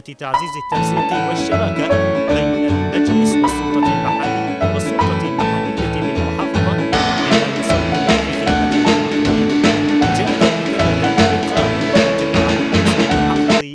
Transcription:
0.34 B5
0.72 A1 A2 E3 A3 C#4 E4 A5
0.97 C#4 E4 A5, muted upright bass stroke
1.02 A3
1.11 E2 A2 E3 A3 C#4 E4 F#5
1.38 F#2 A3 C#4 E4
1.51 F#2 E3 A3 C#4 E4 E5
1.76 A3 C#4 E4, muted upright bass stroke
1.89 F#2 A2 E3 A3 C#4 E4 C#5
2.15 A3 C#4 E4
2.28 D2 D3 A3 D4 F#4 D5
2.53 A3 D4 F#4, muted upright bass stroke
2.68 F#2 D3 A3 D4 F#4
2.92 A3 D4 F#4, muted upright bass stroke
3.07 A2 D3 A3 D4 F#4
3.31 A3 D4 F#4
3.44 B1 D3 A3 B5
3.48 D4 F#4
3.70 A3 D4 F#4
3.82 A1 A2 E3 A3 C#4 E4 A5
4.08 A3 C#4 E4 A5, muted upright bass stroke
4.16 A5
4.23 E2 A2 E3 A3 C#4 E4 F#5
4.47 F#2 A3 C#4 E4
4.61 F#2 E3 A3 C#4 E4 E5
4.86 A3 C#4 E4
4.99 F#2 A2 E3 A3 C#4 E4 B5
5.24 A3 C#4 E4
5.38 A1 A2 E3 A3 C#4 E4 A5
5.63 A3 C#4 E4, muted upright bass stroke
5.77 C#2 A2 E3 A3 C#4 E4
6.01 A3 C#4 E4, muted upright bass stroke
6.15 E2 E3 A3 C#4 E4
6.39 A3 C#4 E4, muted upright bass stroke
6.54 F#2 A2 E3 A3 C#4 E4
6.78 A3 C#4 E4, muted upright bass stroke
6.92 A1 A2 E3 A3 C#4 E4 F#5, kick, crash
7.18 A3 C#4 E4, ride
7.30 C#2 E3 A3 C#4 E5, snare, ride
7.35 E4
7.56 D2 A3 C#4 E4, ride
7.69 E2 A2 E3 A3 C#4 E4 E5, kick, ride
7.92 E4 F#5, muted upright bass stroke, ride
7.96 A3 C#4
8.07 C#2 E3 A3 C#4 E4 E5, snare, ride
8.33 A3 C#4 E4, ride
8.46 D2 D3 A3 D4 F#4 F#5, kick, ride
8.71 A3 D4 F#4, muted upright bass stroke, snare, ride
8.85 F#2 D3 A3 D4 F#4 A5, snare, ride
9.10 F#2 A3 D4 F#4, ride
9.25 A2 D3 A3 D4 F#4, kick, ride
9.49 A3 D4 F#4, ride
9.63 G#1 D3 A3 D4 F#4, snare, ride
9.87 A3 D4 F#4, muted upright bass stroke, ride
10.01 A1 A2 E3 A3 C#4 E4 F#5, kick, ride
10.26 A3 C#4 E4, muted upright bass stroke, snare, ride
10.40 C#2 E3 A3 C#4 E4 E5, snare, ride
10.65 D2 A3 C#4 E4, ride
10.79 E2 A2 E3 A3 C#4 E4 E5, kick, ride
11.03 A3 C#4 E4 F#5, ride
11.17 F#2 E3 A3 C#4 E4 F#5, snare, ride
11.42 A3 C#4 E4, ride
11.51 F#5
11.56 A1 A2 E3 A3 C#4 E4 E5, kick, ride
11.81 A3 C#4 E4, ride
11.93 C#2 E3 A3 C#4 C#5, snare, ride
11.97 E4
12.19 D2 A3 C#4 E4, ride
12.34 E2 A2 E3 A3 C#4 E4, kick, snare
12.47 snare
12.58 A3 C#4 E4, muted upright bass stroke
12.72 F#2 E3 A3 C#4 E4, snare
12.85 snare
12.97 A3 C#4 E4, muted upright bass stroke, snare
13.09 D2 D3 A3 D4 F#4 F#5, kick, ride
13.35 A3 D4 F#4, muted upright bass stroke, ride
13.48 F#2 D3 A3 D4 F#4 E5, snare, ride

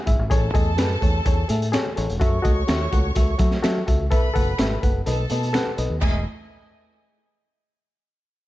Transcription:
0.06 G#1 E4 G#4 E5, kick, closed hi-hat
0.19 G#1
0.30 A1 A2 G#4 A4 C#5 A5, kick, closed hi-hat
0.43 muted conga
0.54 E2 G#4 A4 D#5, kick, closed hi-hat, high conga
0.77 F#2 G#4 A4 B4, finger snap, snare, closed hi-hat, muted conga, high conga
0.90 muted conga
1.01 E2 G#4 A4 C#5, kick, closed hi-hat, high conga
1.25 E2 G#4 A4 C#5, kick, closed hi-hat, muted conga, low conga
1.48 A2 G#4 A4 E5, closed hi-hat, high conga
1.62 closed hi-hat, high conga
1.72 G#4 A4 C#5, finger snap, snare, closed hi-hat, muted conga, high conga
1.86 muted conga, low conga
1.96 A1 G#4 A4 C#5, closed hi-hat
2.10 E1, closed hi-hat
2.20 F#2 F#4 A4 C#5 E5 C#6, kick, closed hi-hat, muted conga
2.33 muted conga
2.42 C#2 F#4 A4 D#5, kick, closed hi-hat, high conga
2.67 D#2 F#4 A4 E5, finger snap, snare, closed hi-hat, muted conga, high conga
2.81 muted conga
2.92 C#2 F#4 A4 F#5, kick, closed hi-hat, high conga
3.15 C#2 F#4 A4 E5, kick, closed hi-hat, muted conga, low conga
3.30 muted conga
3.38 F#3 F#4 A4 E5, kick, closed hi-hat, high conga
3.51 snare, high conga
3.62 F#3 F#4 A4 E5, finger snap, snare, closed hi-hat, high conga
3.77 muted conga, low conga
3.87 C#2 F#4 A4 E5, kick, closed hi-hat
4.11 B1 B2 A4 B4 E5 B5, kick, closed hi-hat, muted conga
4.34 F#1 A4 B4 F#5, kick, closed hi-hat, high conga
4.58 G#1 A4 B4 E5, finger snap, snare, closed hi-hat, high conga
4.71 muted conga
4.82 F#1 A4 B4 F#5, kick, closed hi-hat, high conga
5.06 B1 B2 A4 B4 D#5 A5, closed hi-hat, muted conga, low conga
5.19 muted conga
5.30 B2 A4 B4 D#5, closed hi-hat, high conga
5.42 closed hi-hat, high conga
5.53 A4 B4 F#5, finger snap, snare, closed hi-hat, muted conga, high conga
5.66 muted conga, low conga
5.77 B1 A4 B4 D#5, closed hi-hat
5.90 D#2
6.01 E1 E2 E4 G#4 D#5 G#5, finger snap, kick, crash, high conga

